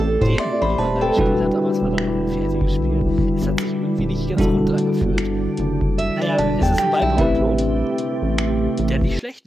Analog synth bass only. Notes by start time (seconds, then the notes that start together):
0.00 A1
0.21 A2
0.62 A1
0.79 D#1
1.18 E1
1.82 E1
2.39 G1
2.79 B1
3.42 G1
3.98 D#1
4.39 E1
5.02 G1
5.59 F#1
6.39 E1
6.62 E2
7.02 B1
7.19 A1
8.22 A1
8.79 A1